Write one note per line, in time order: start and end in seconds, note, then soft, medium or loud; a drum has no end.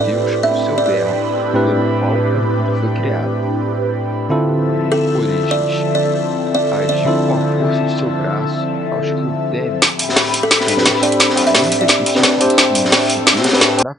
0.00 1.52 A2 medium
0.00 4.27 A2 medium
0.00 1.52 C4 medium
0.00 4.26 C4 medium
0.00 1.53 D4 medium
0.00 4.27 D4 medium
0.00 1.53 E4 medium
0.00 4.27 E4 medium
0.00 1.53 G4 medium
0.00 4.27 G4 medium
0.00 1.53 B4 medium
0.00 4.27 B4 medium
0.00 0.20 D5 medium
0.43 0.69 E5 medium
0.78 0.83 D5 medium
0.86 0.92 D5 medium
1.54 4.28 A2 medium
1.54 4.28 C4 medium
1.54 4.29 D4 medium
1.54 4.29 E4 medium
1.54 4.29 G4 medium
1.54 4.29 B4 medium
4.29 7.04 D3 medium
4.29 9.78 D3 medium
4.29 9.78 F3 medium
4.29 7.04 C4 medium
4.29 9.78 C4 medium
4.29 7.04 E4 medium
4.29 7.05 F4 medium
4.29 9.78 A4 medium
4.29 7.05 A4 medium
4.29 9.78 E5 medium
4.92 5.12 A4 medium
5.51 5.72 D5 medium
5.95 6.15 D5 medium
6.55 6.81 D5 medium
6.89 7.24 D5 medium
7.05 9.80 D3 medium
7.05 9.80 C4 medium
7.05 9.80 E4 medium
7.05 9.81 F4 medium
7.05 9.81 A4 medium
9.82 13.83 A2 medium
9.82 13.83 C4 medium
9.82 13.83 D4 medium
9.82 13.83 G4 medium
9.82 13.83 E5 medium
9.82 12.56 B5 medium
9.82 snare soft
9.82 closed hi-hat medium
9.99 closed hi-hat medium
10.09 snare soft
10.16 snare loud
10.16 snare soft
10.16 closed hi-hat medium
10.16 open hi-hat medium
10.34 closed hi-hat medium
10.43 10.64 A4 medium
10.51 snare soft
10.51 closed hi-hat loud
10.51 closed hi-hat medium
10.60 snare soft
10.68 closed hi-hat medium
10.77 11.00 C4 medium
10.77 11.01 D4 medium
10.77 11.01 G4 medium
10.77 11.01 B4 medium
10.77 snare soft
10.85 snare medium
10.85 snare loud
10.85 closed hi-hat medium
11.02 12.13 C4 medium
11.02 12.13 D4 medium
11.02 12.14 G4 medium
11.02 12.14 C5 medium
11.02 11.24 D5 medium
11.02 closed hi-hat medium
11.12 closed hi-hat soft
11.20 snare soft
11.20 closed hi-hat medium
11.30 snare soft
11.37 closed hi-hat medium
11.47 11.72 E5 medium
11.47 closed hi-hat soft
11.54 snare loud
11.54 snare medium
11.54 closed hi-hat medium
11.64 closed hi-hat soft
11.72 closed hi-hat medium
11.81 11.86 D5 medium
11.88 11.95 D5 medium
11.88 snare medium
11.88 closed hi-hat medium
12.06 closed hi-hat medium
12.15 12.39 C4 medium
12.15 12.39 D4 medium
12.15 12.39 G4 medium
12.15 12.39 B4 medium
12.15 snare soft
12.23 snare loud
12.23 snare medium
12.23 closed hi-hat medium
12.40 13.51 C4 medium
12.40 13.51 D4 medium
12.40 13.52 G4 medium
12.40 13.52 C5 medium
12.40 closed hi-hat medium
12.50 closed hi-hat soft
12.58 13.83 A4 medium
12.58 snare medium
12.58 closed hi-hat medium
12.75 closed hi-hat medium
12.85 snare soft
12.92 snare medium
12.92 snare loud
12.92 closed hi-hat medium
12.92 open hi-hat medium
13.10 closed hi-hat medium
13.27 snare medium
13.27 closed hi-hat medium
13.36 snare soft
13.44 snare medium
13.44 closed hi-hat medium
13.44 open hi-hat medium
13.48 snare medium
13.48 open hi-hat medium
13.53 13.76 C4 medium
13.53 13.77 D4 medium
13.53 13.77 G4 medium
13.53 13.77 B4 medium
13.53 snare loud
13.53 open hi-hat medium
13.61 snare medium
13.61 snare loud
13.61 closed hi-hat medium
13.78 13.83 C4 medium
13.78 13.83 D4 medium
13.78 13.83 G4 medium
13.78 closed hi-hat medium